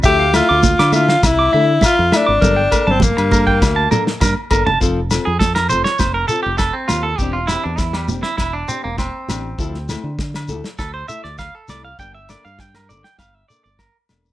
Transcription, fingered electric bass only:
X:1
M:4/4
L:1/16
Q:1/4=100
K:F
V:1 name="Fingered electric bass" clef=bass
D,,3 D,,2 D,3 C,,2 D,2 z F,, z _A,,, | G,,,2 z G,,,2 G,,3 D,,2 z2 G,, z G,,, F,,, | F,,,3 F,,3 F,,, z F,,,2 z F,,,2 z _E,,2 | E,,,3 E,,3 E,,, z E,,,2 z E,,,2 z A,,,2 |
D,,3 D,3 D,, z D,,2 z D,,2 z C,,2 | G,,,3 G,,3 G,,, z G,,,2 z G,,,2 z E,,,2 |]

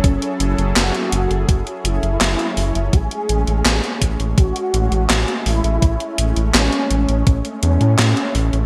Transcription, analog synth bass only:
X:1
M:4/4
L:1/16
Q:1/4=83
K:A
V:1 name="Analog synth bass" clef=bass
F,,, z F,,, F,,, F,,, z F,,, F,,, F,,, z F,,, F,,, F,,, z F,,, F,,, | A,,, z A,,, A,,, A,,, z A,,, A,,, A,,, z A,,, A,,, A,,, z A,,, A,,, | A,,, z A,,, A,,, A,,, z A,,, A,,, A,,, z E,, A,, A,, z A,,, A,,, |]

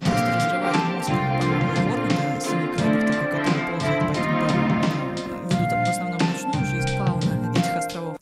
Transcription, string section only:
X:1
M:4/4
L:1/16
Q:"Swing 16ths" 1/4=88
K:Cdor
V:1 name="String section"
[D,B,CG]3 [D,B,CG]3 [D,B,CF] [D,B,CF]6 z [D,B,CF]2 | [D,F,C=E]3 [D,F,CE]3 [D,F,CE]2 [G,C_EF]6 z2 | z16 |]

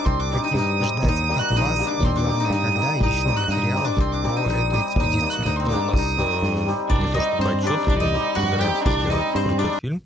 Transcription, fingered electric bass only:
X:1
M:2/4
L:1/8
Q:1/4=123
K:none
V:1 name="Fingered electric bass" clef=bass
C,,2 G,,2 | _E,,2 _B,,,2 | _E,,2 G,,2 | C,,2 G,,2 |
C,,2 _B,,,2 | _E,,2 D,,2 | C,,2 G,,2 | C,,2 G,,2 |
C,,2 G,,2 | C,,2 G,,2 |]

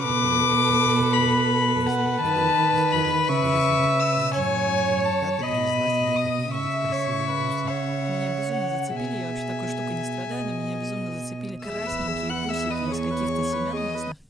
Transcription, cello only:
X:1
M:6/8
L:1/16
Q:3/8=53
K:Bdor
V:1 name="Cello" clef=bass
B,,12 | [K:E] D,6 C,6 | F,,6 B,,6 | C,12 |
B,,6 B,,4- B,, z | E,,12 |]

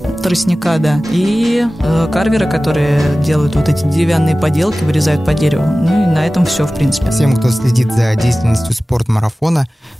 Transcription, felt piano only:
X:1
M:3/4
L:1/8
Q:1/4=103
K:D
V:1 name="Felt piano"
[Ec]4- [Ec] z | [Fd] [Ge] [Af] [Ec] [Fd]2 | [Ae]2 [Af]3 z | [Gd] [Ge] [Bf] [Fd] [Ge]2 |
[Ge]2 z g f e |]
V:2 name="Felt piano"
A,,2 [E,A,C]2 [E,A,C]2 | D, A, C, A,2 A, | F, C F, C F, C | G, D E D E D |
A, E A, E c E |]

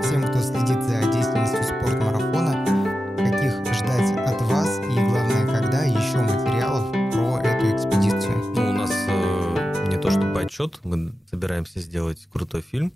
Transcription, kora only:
X:1
M:4/4
L:1/16
Q:"Swing 16ths" 1/4=92
K:Clyd
V:1 name="Kora"
A D3 G2 G F2 A F2 E F2 D- | D A3 d2 d c2 e c2 B c2 A- | A E F3 F G2 C3 E2 A E2- | E B c3 c d2 G3 B2 e B2 |]
V:2 name="Kora" clef=bass
C,2 z C2 z E2 C2 z C,2 z C2 | G,,2 z G,2 z B,2 G,2 z G,,2 z G,2 | C,2 z2 E2 z C2 z G,2 z C,2 z | G,,2 z2 B,2 z G,2 z D,2 z G,,2 z |]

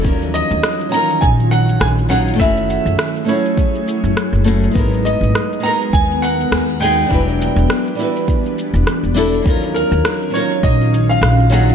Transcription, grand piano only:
X:1
M:4/4
L:1/16
Q:"Swing 16ths" 1/4=102
K:D#m
V:1 name="Grand piano"
z2 d4 a2 g2 f2 g2 f2 | =e6 c8 z2 | z2 d4 a2 g2 f4 =g2- | =g6 z8 z2 |
z2 A4 c2 d3 e3 f2 |]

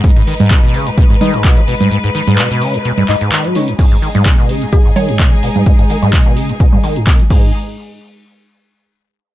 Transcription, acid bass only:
X:1
M:4/4
L:1/16
Q:"Swing 16ths" 1/4=128
K:G#m
V:1 name="Acid bass" clef=bass
G,, G,, D, G,, B,, B,, C, G,, B,, G,, D, G,, B,, G, B,, G,, | G,, G,, D, G,, B,, B,, C, G,, B,, G,, G,, G,, D, F, C, G,, | G,, G,, D, G,, B,, B,, C, G,, B,, G,, D, G,, B,, G, B,, G,, | G,, G,, D, G,, B,, B,, C, G,, B,, G,, D, G,, B,, G, G,,2 |
z16 |]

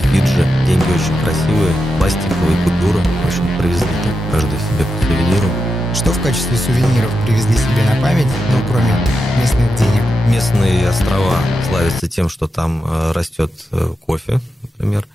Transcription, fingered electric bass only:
X:1
M:4/4
L:1/8
Q:"Swing" 1/4=80
K:Cm
V:1 name="Fingered electric bass" clef=bass
C,,,2 E,,,3 G,,, F,,,2 | F,,,2 A,,,3 C,, B,,,2 | F,,,2 A,,,2 C,,2 A,,, F,,, | C,,, B,,,4 G,,, C,,,2 |]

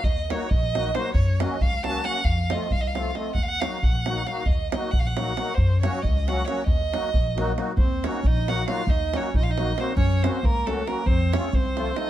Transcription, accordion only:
X:1
M:5/8
L:1/8
Q:1/4=136
K:none
V:1 name="Accordion"
z [_G,_B,_E_G] z [G,B,EG] [G,B,EG] | z [_G,_B,_D_G] z [G,B,DG] [G,B,DG] | z [F,A,CF] z [F,A,CF] [F,A,CF] | z [_G,_B,_E_G] z [G,B,EG] [G,B,EG] |
z [_G,_B,_E_G] z [G,B,EG] [G,B,EG] | z [_G,_B,_D_G] z [G,B,DG] [G,B,DG] | z [_G,_B,_E_G] z [G,B,EG] [G,B,EG] | z [_G,_B,_E_G] z [G,B,EG] [G,B,EG] |
z [_G,_B,_E_G] z [G,B,EG] [G,B,EG] | z [_G,_B,_D_G] z [G,B,DG] [G,B,DG] | z [F,A,CF] z [F,A,CF] [F,A,CF] |]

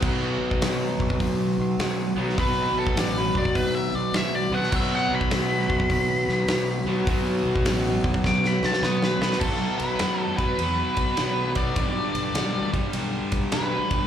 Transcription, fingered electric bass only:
X:1
M:4/4
L:1/8
Q:"Swing" 1/4=102
K:Bm
V:1 name="Fingered electric bass" clef=bass
B,,, B,,, B,,, B,,, B,,, B,,, B,,, B,,, | B,,, B,,, A,,, B,,, B,,, B,,, B,,, B,,, | B,,, B,,, B,,, B,,, B,,, B,,, B,,, B,,, | B,,, B,,, A,,, B,,, B,,, B,,, B,,, B,,, |
B,,, B,,, F,, B,,, E,, B,,, B,,,2 | B,,, B,,, B,,, B,,, B,,, B,,, B,,, B,,, |]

